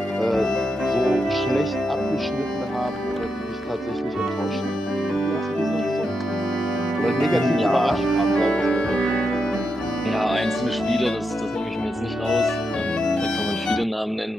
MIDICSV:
0, 0, Header, 1, 5, 480
1, 0, Start_track
1, 0, Key_signature, 1, "major"
1, 0, Tempo, 462250
1, 342, Time_signature, 4, 2, 24, 8
1, 1781, Tempo, 481928
1, 5621, Tempo, 466926
1, 8023, Key_signature, 2, "major"
1, 9461, Tempo, 493827
1, 11861, Tempo, 473934
1, 13947, End_track
2, 0, Start_track
2, 0, Title_t, "Violin"
2, 0, Program_c, 0, 40
2, 0, Note_on_c, 0, 77, 54
2, 294, Note_off_c, 0, 77, 0
2, 350, Note_on_c, 0, 76, 54
2, 794, Note_off_c, 0, 76, 0
2, 831, Note_on_c, 0, 76, 46
2, 1290, Note_off_c, 0, 76, 0
2, 1297, Note_on_c, 0, 76, 41
2, 1771, Note_off_c, 0, 76, 0
2, 1786, Note_on_c, 0, 76, 35
2, 2260, Note_on_c, 0, 74, 34
2, 2275, Note_off_c, 0, 76, 0
2, 2744, Note_off_c, 0, 74, 0
2, 2763, Note_on_c, 0, 74, 36
2, 3225, Note_off_c, 0, 74, 0
2, 3232, Note_on_c, 0, 74, 36
2, 3977, Note_off_c, 0, 74, 0
2, 4181, Note_on_c, 0, 74, 40
2, 5144, Note_on_c, 0, 71, 39
2, 5159, Note_off_c, 0, 74, 0
2, 5609, Note_off_c, 0, 71, 0
2, 5615, Note_on_c, 0, 76, 39
2, 6092, Note_on_c, 0, 74, 41
2, 6108, Note_off_c, 0, 76, 0
2, 7039, Note_off_c, 0, 74, 0
2, 7046, Note_on_c, 0, 74, 50
2, 7293, Note_on_c, 0, 77, 52
2, 7308, Note_off_c, 0, 74, 0
2, 7520, Note_on_c, 0, 76, 48
2, 7535, Note_off_c, 0, 77, 0
2, 8005, Note_on_c, 0, 74, 50
2, 8020, Note_off_c, 0, 76, 0
2, 8478, Note_on_c, 0, 73, 50
2, 8493, Note_off_c, 0, 74, 0
2, 9440, Note_off_c, 0, 73, 0
2, 9446, Note_on_c, 0, 71, 48
2, 9679, Note_on_c, 0, 74, 48
2, 9694, Note_off_c, 0, 71, 0
2, 9918, Note_off_c, 0, 74, 0
2, 9924, Note_on_c, 0, 74, 42
2, 10354, Note_off_c, 0, 74, 0
2, 10421, Note_on_c, 0, 73, 55
2, 10664, Note_on_c, 0, 74, 42
2, 10679, Note_off_c, 0, 73, 0
2, 10903, Note_off_c, 0, 74, 0
2, 10914, Note_on_c, 0, 76, 52
2, 11143, Note_off_c, 0, 76, 0
2, 11160, Note_on_c, 0, 73, 41
2, 11238, Note_off_c, 0, 73, 0
2, 11395, Note_on_c, 0, 71, 42
2, 11643, Note_on_c, 0, 69, 36
2, 11658, Note_off_c, 0, 71, 0
2, 11871, Note_off_c, 0, 69, 0
2, 12354, Note_on_c, 0, 76, 65
2, 12579, Note_on_c, 0, 74, 49
2, 12594, Note_off_c, 0, 76, 0
2, 12832, Note_on_c, 0, 73, 54
2, 12847, Note_off_c, 0, 74, 0
2, 13069, Note_on_c, 0, 76, 58
2, 13084, Note_off_c, 0, 73, 0
2, 13295, Note_off_c, 0, 76, 0
2, 13301, Note_on_c, 0, 79, 56
2, 13762, Note_off_c, 0, 79, 0
2, 13768, Note_on_c, 0, 78, 60
2, 13849, Note_off_c, 0, 78, 0
2, 13947, End_track
3, 0, Start_track
3, 0, Title_t, "Viola"
3, 0, Program_c, 1, 41
3, 0, Note_on_c, 1, 67, 39
3, 297, Note_off_c, 1, 67, 0
3, 332, Note_on_c, 1, 67, 48
3, 784, Note_off_c, 1, 67, 0
3, 822, Note_on_c, 1, 67, 48
3, 1288, Note_off_c, 1, 67, 0
3, 1299, Note_on_c, 1, 67, 47
3, 1772, Note_off_c, 1, 67, 0
3, 1785, Note_on_c, 1, 67, 41
3, 2247, Note_off_c, 1, 67, 0
3, 2253, Note_on_c, 1, 67, 31
3, 2731, Note_off_c, 1, 67, 0
3, 2740, Note_on_c, 1, 67, 32
3, 3224, Note_on_c, 1, 66, 33
3, 3239, Note_off_c, 1, 67, 0
3, 3987, Note_off_c, 1, 66, 0
3, 4191, Note_on_c, 1, 69, 36
3, 4674, Note_on_c, 1, 67, 42
3, 4689, Note_off_c, 1, 69, 0
3, 6109, Note_on_c, 1, 65, 42
3, 6125, Note_off_c, 1, 67, 0
3, 7064, Note_on_c, 1, 67, 49
3, 7080, Note_off_c, 1, 65, 0
3, 8012, Note_off_c, 1, 67, 0
3, 8018, Note_on_c, 1, 67, 48
3, 8502, Note_on_c, 1, 69, 54
3, 8517, Note_off_c, 1, 67, 0
3, 8981, Note_on_c, 1, 67, 55
3, 8996, Note_off_c, 1, 69, 0
3, 9220, Note_on_c, 1, 66, 49
3, 9235, Note_off_c, 1, 67, 0
3, 9465, Note_on_c, 1, 64, 45
3, 9479, Note_off_c, 1, 66, 0
3, 9940, Note_on_c, 1, 62, 42
3, 9955, Note_off_c, 1, 64, 0
3, 10905, Note_on_c, 1, 64, 35
3, 10919, Note_off_c, 1, 62, 0
3, 11664, Note_off_c, 1, 64, 0
3, 11854, Note_on_c, 1, 66, 38
3, 12807, Note_on_c, 1, 61, 38
3, 12823, Note_off_c, 1, 66, 0
3, 13770, Note_off_c, 1, 61, 0
3, 13776, Note_on_c, 1, 62, 43
3, 13947, Note_off_c, 1, 62, 0
3, 13947, End_track
4, 0, Start_track
4, 0, Title_t, "Grand piano"
4, 0, Program_c, 2, 0
4, 0, Control_c, 2, 64, 127
4, 0, Note_on_c, 2, 43, 53
4, 0, Note_on_c, 2, 50, 41
4, 0, Note_on_c, 2, 55, 39
4, 0, Note_on_c, 2, 65, 40
4, 0, Note_on_c, 2, 74, 46
4, 95, Note_off_c, 2, 55, 0
4, 95, Note_on_c, 2, 55, 41
4, 101, Note_off_c, 2, 74, 0
4, 101, Note_on_c, 2, 74, 44
4, 314, Note_off_c, 2, 55, 0
4, 317, Note_off_c, 2, 74, 0
4, 333, Note_on_c, 2, 36, 53
4, 362, Control_c, 2, 64, 0
4, 368, Note_off_c, 2, 50, 0
4, 371, Note_off_c, 2, 43, 0
4, 371, Note_off_c, 2, 65, 0
4, 510, Control_c, 2, 64, 127
4, 570, Note_on_c, 2, 55, 40
4, 575, Note_on_c, 2, 72, 39
4, 792, Note_off_c, 2, 55, 0
4, 794, Note_off_c, 2, 72, 0
4, 819, Note_on_c, 2, 64, 36
4, 825, Note_on_c, 2, 72, 39
4, 1034, Note_off_c, 2, 64, 0
4, 1037, Note_off_c, 2, 72, 0
4, 1066, Note_on_c, 2, 55, 36
4, 1069, Note_on_c, 2, 72, 38
4, 1265, Note_off_c, 2, 36, 0
4, 1277, Note_off_c, 2, 55, 0
4, 1279, Note_off_c, 2, 72, 0
4, 1315, Note_on_c, 2, 43, 38
4, 1544, Note_on_c, 2, 55, 31
4, 1547, Note_on_c, 2, 72, 32
4, 1692, Note_off_c, 2, 43, 0
4, 1760, Note_off_c, 2, 55, 0
4, 1762, Note_off_c, 2, 72, 0
4, 1783, Note_on_c, 2, 72, 35
4, 1784, Note_on_c, 2, 64, 31
4, 1995, Note_off_c, 2, 72, 0
4, 1996, Note_off_c, 2, 64, 0
4, 2028, Note_on_c, 2, 55, 26
4, 2029, Note_on_c, 2, 72, 31
4, 2241, Note_off_c, 2, 55, 0
4, 2241, Note_off_c, 2, 72, 0
4, 2257, Note_on_c, 2, 38, 36
4, 2279, Control_c, 2, 64, 0
4, 2451, Control_c, 2, 64, 127
4, 2512, Note_on_c, 2, 67, 30
4, 2516, Note_on_c, 2, 55, 27
4, 2725, Note_off_c, 2, 67, 0
4, 2727, Note_off_c, 2, 55, 0
4, 2744, Note_on_c, 2, 62, 26
4, 2744, Note_on_c, 2, 67, 27
4, 2960, Note_off_c, 2, 62, 0
4, 2960, Note_off_c, 2, 67, 0
4, 2982, Note_on_c, 2, 55, 28
4, 2991, Note_on_c, 2, 67, 30
4, 3194, Note_off_c, 2, 38, 0
4, 3199, Note_off_c, 2, 55, 0
4, 3204, Note_off_c, 2, 67, 0
4, 3221, Note_on_c, 2, 38, 37
4, 3244, Control_c, 2, 64, 0
4, 3379, Control_c, 2, 64, 127
4, 3458, Note_on_c, 2, 57, 24
4, 3465, Note_on_c, 2, 66, 27
4, 3679, Note_off_c, 2, 57, 0
4, 3683, Note_off_c, 2, 66, 0
4, 3705, Note_on_c, 2, 62, 25
4, 3715, Note_on_c, 2, 66, 26
4, 3924, Note_off_c, 2, 62, 0
4, 3929, Note_off_c, 2, 66, 0
4, 3959, Note_on_c, 2, 57, 24
4, 3966, Note_on_c, 2, 66, 29
4, 4160, Note_off_c, 2, 38, 0
4, 4172, Note_off_c, 2, 57, 0
4, 4176, Note_off_c, 2, 66, 0
4, 4198, Note_on_c, 2, 43, 41
4, 4211, Control_c, 2, 64, 0
4, 4372, Control_c, 2, 64, 127
4, 4446, Note_on_c, 2, 55, 30
4, 4449, Note_on_c, 2, 67, 36
4, 4655, Note_off_c, 2, 55, 0
4, 4657, Note_off_c, 2, 67, 0
4, 4679, Note_on_c, 2, 62, 30
4, 4685, Note_on_c, 2, 67, 36
4, 4890, Note_off_c, 2, 62, 0
4, 4893, Note_off_c, 2, 67, 0
4, 4915, Note_on_c, 2, 55, 29
4, 4919, Note_on_c, 2, 67, 34
4, 5123, Note_off_c, 2, 43, 0
4, 5126, Note_off_c, 2, 55, 0
4, 5129, Note_off_c, 2, 67, 0
4, 5152, Note_on_c, 2, 50, 33
4, 5393, Note_on_c, 2, 55, 28
4, 5394, Note_on_c, 2, 67, 33
4, 5527, Note_off_c, 2, 50, 0
4, 5601, Note_off_c, 2, 55, 0
4, 5601, Note_off_c, 2, 67, 0
4, 5629, Note_on_c, 2, 62, 30
4, 5634, Note_on_c, 2, 67, 35
4, 5843, Note_off_c, 2, 62, 0
4, 5845, Note_off_c, 2, 67, 0
4, 5873, Note_on_c, 2, 55, 32
4, 5881, Note_on_c, 2, 67, 34
4, 6086, Note_off_c, 2, 55, 0
4, 6090, Note_off_c, 2, 67, 0
4, 6123, Control_c, 2, 64, 0
4, 6126, Note_on_c, 2, 43, 46
4, 6264, Control_c, 2, 64, 127
4, 6349, Note_on_c, 2, 53, 34
4, 6351, Note_on_c, 2, 67, 37
4, 6565, Note_off_c, 2, 53, 0
4, 6566, Note_off_c, 2, 67, 0
4, 6586, Note_on_c, 2, 62, 34
4, 6596, Note_on_c, 2, 67, 36
4, 6803, Note_off_c, 2, 62, 0
4, 6809, Note_off_c, 2, 67, 0
4, 6835, Note_on_c, 2, 53, 35
4, 6836, Note_on_c, 2, 67, 37
4, 7047, Note_off_c, 2, 53, 0
4, 7048, Note_off_c, 2, 67, 0
4, 7050, Note_off_c, 2, 43, 0
4, 7072, Note_on_c, 2, 50, 41
4, 7308, Note_on_c, 2, 53, 36
4, 7310, Note_on_c, 2, 67, 37
4, 7451, Note_off_c, 2, 50, 0
4, 7522, Note_off_c, 2, 53, 0
4, 7523, Note_off_c, 2, 67, 0
4, 7554, Note_on_c, 2, 62, 37
4, 7557, Note_on_c, 2, 67, 43
4, 7765, Note_off_c, 2, 62, 0
4, 7766, Note_off_c, 2, 67, 0
4, 7789, Note_on_c, 2, 53, 39
4, 7794, Note_on_c, 2, 67, 42
4, 8002, Note_off_c, 2, 53, 0
4, 8005, Note_off_c, 2, 67, 0
4, 8017, Note_on_c, 2, 35, 59
4, 8044, Control_c, 2, 64, 0
4, 8189, Control_c, 2, 64, 127
4, 8272, Note_on_c, 2, 55, 43
4, 8282, Note_on_c, 2, 67, 46
4, 8481, Note_off_c, 2, 55, 0
4, 8487, Note_off_c, 2, 67, 0
4, 8521, Note_on_c, 2, 62, 41
4, 8525, Note_on_c, 2, 67, 44
4, 8726, Note_off_c, 2, 62, 0
4, 8728, Note_off_c, 2, 67, 0
4, 8745, Note_on_c, 2, 55, 46
4, 8753, Note_on_c, 2, 67, 45
4, 8946, Note_off_c, 2, 35, 0
4, 8958, Note_off_c, 2, 55, 0
4, 8962, Note_off_c, 2, 67, 0
4, 8983, Note_on_c, 2, 35, 53
4, 9243, Note_on_c, 2, 67, 41
4, 9244, Note_on_c, 2, 55, 40
4, 9450, Note_off_c, 2, 55, 0
4, 9450, Note_off_c, 2, 67, 0
4, 9472, Note_on_c, 2, 62, 39
4, 9474, Note_on_c, 2, 67, 44
4, 9677, Note_off_c, 2, 62, 0
4, 9678, Note_off_c, 2, 67, 0
4, 9696, Note_on_c, 2, 55, 34
4, 9704, Note_on_c, 2, 67, 37
4, 9907, Note_off_c, 2, 35, 0
4, 9910, Note_off_c, 2, 55, 0
4, 9914, Note_off_c, 2, 67, 0
4, 9944, Note_on_c, 2, 33, 44
4, 9951, Control_c, 2, 64, 0
4, 10099, Control_c, 2, 64, 127
4, 10186, Note_on_c, 2, 57, 33
4, 10191, Note_on_c, 2, 66, 32
4, 10398, Note_off_c, 2, 57, 0
4, 10400, Note_off_c, 2, 66, 0
4, 10422, Note_on_c, 2, 62, 32
4, 10425, Note_on_c, 2, 66, 35
4, 10637, Note_off_c, 2, 62, 0
4, 10638, Note_off_c, 2, 66, 0
4, 10667, Note_on_c, 2, 57, 30
4, 10669, Note_on_c, 2, 66, 35
4, 10876, Note_off_c, 2, 33, 0
4, 10880, Note_off_c, 2, 57, 0
4, 10882, Note_off_c, 2, 66, 0
4, 10900, Note_on_c, 2, 33, 37
4, 10918, Control_c, 2, 64, 0
4, 11094, Control_c, 2, 64, 127
4, 11130, Note_on_c, 2, 57, 27
4, 11138, Note_on_c, 2, 64, 30
4, 11351, Note_off_c, 2, 57, 0
4, 11356, Note_off_c, 2, 64, 0
4, 11391, Note_on_c, 2, 61, 28
4, 11394, Note_on_c, 2, 64, 31
4, 11602, Note_off_c, 2, 64, 0
4, 11604, Note_off_c, 2, 61, 0
4, 11616, Note_on_c, 2, 57, 27
4, 11617, Note_on_c, 2, 64, 31
4, 11832, Note_off_c, 2, 33, 0
4, 11833, Note_off_c, 2, 57, 0
4, 11834, Note_off_c, 2, 64, 0
4, 11857, Note_on_c, 2, 38, 38
4, 11881, Control_c, 2, 64, 0
4, 12030, Note_on_c, 2, 45, 33
4, 12066, Control_c, 2, 64, 127
4, 12181, Note_on_c, 2, 62, 34
4, 12282, Note_off_c, 2, 45, 0
4, 12352, Note_on_c, 2, 45, 32
4, 12436, Note_off_c, 2, 62, 0
4, 12507, Note_on_c, 2, 62, 30
4, 12601, Note_off_c, 2, 45, 0
4, 12665, Note_on_c, 2, 57, 35
4, 12759, Note_off_c, 2, 62, 0
4, 12790, Note_off_c, 2, 38, 0
4, 12822, Note_on_c, 2, 40, 42
4, 12824, Note_off_c, 2, 57, 0
4, 12840, Control_c, 2, 64, 0
4, 12986, Control_c, 2, 64, 127
4, 12987, Note_on_c, 2, 52, 31
4, 13147, Note_on_c, 2, 61, 32
4, 13243, Note_off_c, 2, 52, 0
4, 13303, Note_on_c, 2, 52, 31
4, 13401, Note_off_c, 2, 61, 0
4, 13468, Note_on_c, 2, 61, 37
4, 13558, Note_off_c, 2, 52, 0
4, 13632, Note_on_c, 2, 55, 30
4, 13720, Note_off_c, 2, 61, 0
4, 13753, Note_off_c, 2, 40, 0
4, 13784, Note_on_c, 2, 38, 43
4, 13786, Note_off_c, 2, 55, 0
4, 13802, Control_c, 2, 64, 0
4, 13947, Note_off_c, 2, 38, 0
4, 13947, End_track
5, 0, Start_track
5, 0, Title_t, "Cello"
5, 0, Program_c, 3, 42
5, 0, Note_on_c, 3, 59, 83
5, 306, Note_off_c, 3, 59, 0
5, 816, Note_on_c, 3, 60, 62
5, 899, Note_off_c, 3, 60, 0
5, 1056, Note_on_c, 3, 62, 64
5, 1281, Note_off_c, 3, 62, 0
5, 1287, Note_on_c, 3, 64, 61
5, 1531, Note_on_c, 3, 62, 52
5, 1546, Note_off_c, 3, 64, 0
5, 1769, Note_off_c, 3, 62, 0
5, 1775, Note_on_c, 3, 60, 56
5, 1855, Note_off_c, 3, 60, 0
5, 2018, Note_on_c, 3, 57, 48
5, 2251, Note_on_c, 3, 60, 50
5, 2266, Note_off_c, 3, 57, 0
5, 2741, Note_on_c, 3, 59, 42
5, 2756, Note_off_c, 3, 60, 0
5, 3706, Note_off_c, 3, 59, 0
5, 3832, Note_on_c, 3, 60, 42
5, 3949, Note_on_c, 3, 62, 43
5, 3964, Note_off_c, 3, 60, 0
5, 4070, Note_off_c, 3, 62, 0
5, 4091, Note_on_c, 3, 64, 46
5, 4135, Note_off_c, 3, 64, 0
5, 4195, Note_on_c, 3, 66, 67
5, 4327, Note_on_c, 3, 64, 53
5, 4342, Note_off_c, 3, 66, 0
5, 4431, Note_off_c, 3, 64, 0
5, 4437, Note_on_c, 3, 62, 58
5, 4484, Note_off_c, 3, 62, 0
5, 4576, Note_on_c, 3, 60, 56
5, 4619, Note_off_c, 3, 60, 0
5, 4687, Note_on_c, 3, 59, 50
5, 4766, Note_off_c, 3, 59, 0
5, 4917, Note_on_c, 3, 60, 55
5, 5153, Note_on_c, 3, 62, 57
5, 5168, Note_off_c, 3, 60, 0
5, 5386, Note_on_c, 3, 59, 58
5, 5401, Note_off_c, 3, 62, 0
5, 5611, Note_off_c, 3, 59, 0
5, 5617, Note_on_c, 3, 57, 64
5, 5856, Note_on_c, 3, 55, 50
5, 5872, Note_off_c, 3, 57, 0
5, 6096, Note_on_c, 3, 59, 69
5, 6112, Note_off_c, 3, 55, 0
5, 8012, Note_off_c, 3, 59, 0
5, 8018, Note_on_c, 3, 62, 83
5, 8495, Note_on_c, 3, 64, 78
5, 8511, Note_off_c, 3, 62, 0
5, 8724, Note_off_c, 3, 64, 0
5, 8730, Note_on_c, 3, 62, 76
5, 8812, Note_off_c, 3, 62, 0
5, 8960, Note_on_c, 3, 59, 82
5, 9671, Note_off_c, 3, 59, 0
5, 9676, Note_on_c, 3, 55, 50
5, 9754, Note_off_c, 3, 55, 0
5, 9901, Note_on_c, 3, 59, 65
5, 10398, Note_on_c, 3, 57, 49
5, 10413, Note_off_c, 3, 59, 0
5, 11373, Note_off_c, 3, 57, 0
5, 11848, Note_on_c, 3, 57, 42
5, 12804, Note_on_c, 3, 55, 45
5, 12819, Note_off_c, 3, 57, 0
5, 13759, Note_off_c, 3, 55, 0
5, 13765, Note_on_c, 3, 54, 48
5, 13947, Note_off_c, 3, 54, 0
5, 13947, End_track
0, 0, End_of_file